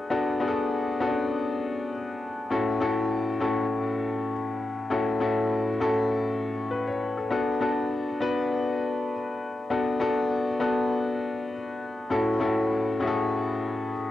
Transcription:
grand piano
Already playing: B3 D4 F#4 G#4 A4
0.10 B3 D4 F#4 A4
0.40 B3 D4 F#4 G#4
0.48 A4
1.00 B3 C#4 F#4 A4
1.07 D4
2.50 A2 C#4 E4 F#4 A4
2.80 A2 C#4 E4 F#4 A4
3.40 A2 C#4 E4 F#4 A4
4.90 A2 C#4 E4 F#4 A4
5.20 A2 C#4 E4 F#4 A4
5.80 A2 C#4 E4 F#4 A4
6.71 B4
6.87 C#5
7.17 A4
7.30 B3 D4 F#4 A4
7.60 B3 D4 F#4 A4
8.20 B3 D4 F#4 B4
9.70 B3 D4 F#4 A4
10.00 B3 D4 F#4 A4
10.60 B3 D4 F#4 A4
12.10 A2 C#4 E4 F#4 A4
12.40 A2 C#4 E4 F#4 A4
13.00 A2 C#4 E4 F#4 G#4
13.07 A4

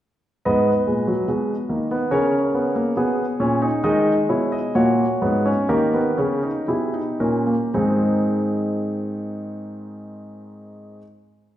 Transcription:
grand piano
0.45 G#2 B3 B4 D#5
0.87 A#2 G#3
1.07 F#3
1.28 B2 G#3
1.69 D#3 A#3
1.91 B3
2.11 C#3 C#4 A#4 C#5
2.54 B3
2.76 A#3
2.97 B2 B3 G#4
3.40 A#2 C#4
3.62 D#4
3.84 D#3 G#3 D#4 D#5
4.29 B2 E4 C#5
4.52 D#5
4.75 A#2 A#3 F#4 C#5
5.22 G#2 B3
5.46 C#4
5.69 D#3 A#3 G4 A#4
5.94 B3
6.18 C#3 C#4
6.43 D#4
6.68 B2 E4 G4 G#4
6.93 D#4
7.20 A#2 C#4 A#4
7.47 A#3
7.74 G#2 D#3 G#3 C4 D#4 G#4

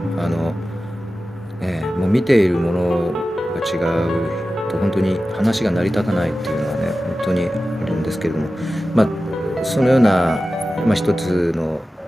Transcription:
tine electric piano
Already playing: B4
0.03 A2 G3 C#4
1.83 A4
2.54 G4
2.91 F#4
3.15 A4
3.38 B4
3.62 C#5
3.85 B4
3.95 A2 F#3 C#4
4.09 C#5
4.57 A4
5.74 B2 A3 D4
6.12 C5
6.47 C#5
6.83 D5
7.19 C#5
7.54 B2 A3 D4
7.90 F3 G#3 D#4 A#4
8.61 E3 G3 D4
8.98 G4
9.33 B4
9.57 E5
9.69 E3 G3 D4
9.82 F#5
10.05 G5
10.29 F#5
10.53 D5
10.77 E3 G#3 D4 B4
11.00 G#4

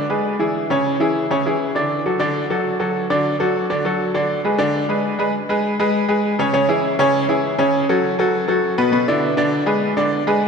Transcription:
upright piano
0.09 G#3 G#4 B4
0.39 E3 E4 G#4
0.70 C#3 C#4 C#5
1.00 E3 E4 G#4
1.30 C#3 C#4 C#5
1.46 E3 E4 G#4
1.75 D3 D4 D5
2.06 F#3 F#4 A4
2.19 D3 D4 D5
2.50 F#3 F#4 A4
2.80 F#3 F#4 A4
3.10 D3 D4 D5
3.40 F#3 F#4 A4
3.70 D3 D4 D5
3.85 F#3 F#4 A4
4.14 D3 D4 D5
4.44 G#3 G#4 B4
4.58 D3 D4 D5
4.89 G#3 G#4 B4
5.19 G#3 G#4 B4
5.49 G#3 G#4 B4
5.79 G#3 G#4 B4
6.08 G#3 G#4 B4
6.39 C#3 C#4 C#5
6.53 C#3 C#4 C#5
6.68 E3 E4 G#4
6.99 C#3 C#4 C#5
7.28 E3 E4 G#4
7.58 C#3 C#4 C#5
7.89 F#3 F#4 A4
8.19 F#3 F#4 A4
8.48 F#3 F#4 A4
8.78 B2 B3 B4
8.92 B2 B3 B4
9.08 D3 D4 E4
9.37 D3 D4 D5
9.66 G#3 G#4 B4
9.97 D3 D4 D5
10.27 G#3 G#4 B4

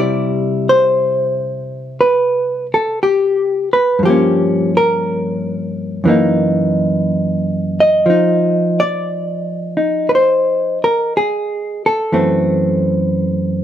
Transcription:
hollow-body jazz guitar
Already playing: C3 G3 E4
0.00 D5
0.69 C5
2.01 B4
2.74 A4
3.03 G4
3.73 B4
3.99 G2 F3
4.05 A#3 G4
4.10 C#4
4.77 A#4
6.04 F#2 E3 A#3
6.09 D#4
7.80 D#5
8.06 F3
8.10 D#4
8.80 D5
9.77 D#4
10.09 B4
10.15 C5
10.84 A#4
11.17 G#4
11.86 A4
12.12 F#2 E3 A3 C4

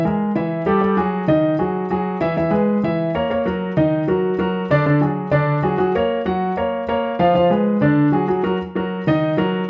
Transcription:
grand piano
0.05 G#3 G#4 A#4
0.35 E3 E4 E5
0.66 G3 G4 A4
0.81 G3 G4 A4
0.97 F#3 F#4 G#4
1.28 D#3 D#4 D#5
1.59 F#3 F#4 G#4
1.90 F#3 F#4 G#4
2.21 E3 E4 E5
2.37 E3 E4 E5
2.51 G#3 G#4 B4
2.83 E3 E4 E5
3.15 A#3 A#4 C#5
3.30 A#3 A#4 C#5
3.46 F#3 F#4 A#4
3.77 D#3 D#4 D#5
4.08 F#3 F#4 A#4
4.39 F#3 F#4 A#4
4.70 D3 D4 D5
4.86 D3 D4 D5
5.01 F#3 F#4 G#4
5.31 D3 D4 D5
5.63 F#3 F#4 G#4
5.78 F#3 F#4 G#4
5.95 A#3 A#4 C#5
6.26 F#3 F#4 F#5
6.57 A#3 A#4 C#5
6.89 A#3 A#4 C#5
7.19 F3 F4 F5
7.35 F3 F4 F5
7.50 G#3 G#4 B4
7.81 D3 D4 D5
8.12 F#3 F#4 G#4
8.28 F#3 F#4 G#4
8.43 F#3 F#4 A#4
8.75 F#3 F#4 A#4
9.07 D#3 D#4 D#5
9.37 F#3 F#4 A#4

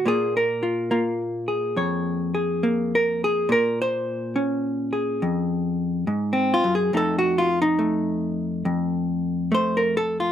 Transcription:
hollow-body jazz guitar
Already playing: C#5
0.05 A#2 A#3 F4 G#4
0.37 A#4
0.63 F4
0.91 A#3 F4
1.48 G#4
1.76 F2 C#5
2.35 G#4
2.63 A#3
2.95 A#4
3.24 G#4
3.49 A#2 A#4
3.82 C5
4.36 C#4
4.93 G#4
5.22 F2
6.07 G#2
6.33 C4
6.54 F4
6.64 F#2
6.75 G#4
6.93 F2 A3 D#4 A4
7.18 F#4
7.38 F4
7.62 D#4
7.79 A3
8.65 F2
9.52 A3 C5
9.77 A#4
9.97 A4
10.20 F4

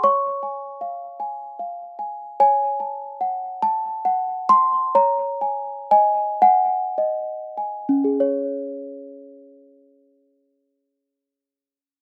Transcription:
celesta
0.04 C#5 C#6
0.43 G#5
0.81 F5
1.20 G#5
1.59 F5
1.99 G#5
2.40 C#5 G#5
2.80 A5
3.21 F#5
3.62 A5
4.05 F#5
4.49 A5 C6
4.95 C#5 A#5
5.41 G#5
5.91 D#5 G#5
6.42 F#5 G#5
6.98 D#5
7.57 G#5
7.89 C#4
8.04 G#4
8.20 C#5

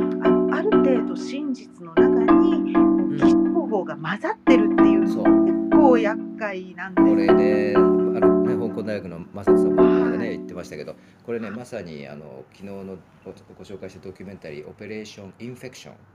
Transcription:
marimba
0.25 F#3 B3 D4 F#4
0.72 F#3 B3 D4 F#4
1.97 F#3 B3 D4 F#4
2.28 G3 B3 D4 E4
2.75 G3 B3 D4 E4
3.22 G3 B3 D4 E4
4.47 G3 B3 D4 E4
4.78 F#3 A3 C#4 E4
5.25 F#3 A3 C#4 E4
5.72 F#3 A3 C#4 E4
6.97 F#3 A3 C#4 E4
7.28 F#3 A3 D4 F#4
7.75 F#3 A3 D4 F#4
8.22 F#3 A3 D4 F#4
9.47 F#3 A3 D4 F#4
9.78 F#3 B3 D4 F#4

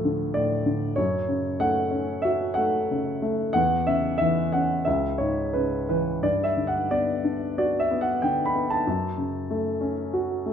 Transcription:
grand piano
Already playing: D2 A2 D3 F3 A3 F5
0.05 D3
0.34 A2 D5
0.66 D3
0.96 F#2 C#5
1.28 C#3
1.60 A3 F#5
1.91 C#4
2.22 F#4 E5
2.54 A3 F#5
2.91 C#3
3.22 A3
3.53 E2 F#5
3.87 C#3 E5
4.18 E3 E5
4.53 C#4 F#5
4.85 C#2 E5
5.18 G#2 C#5
5.53 C#3 B4
5.89 E3 B4
6.23 G2 D5
6.44 E5
6.57 D3
6.67 F#5
6.91 B3 D5
7.24 D4
7.58 F#4 D5
7.80 E5
7.91 B3
8.01 F#5
8.22 D3 G5
8.45 B5
8.55 B3
8.70 A5
8.87 F#2
9.18 C#3
9.51 A3
9.81 C#4
10.14 F#4
10.46 A3

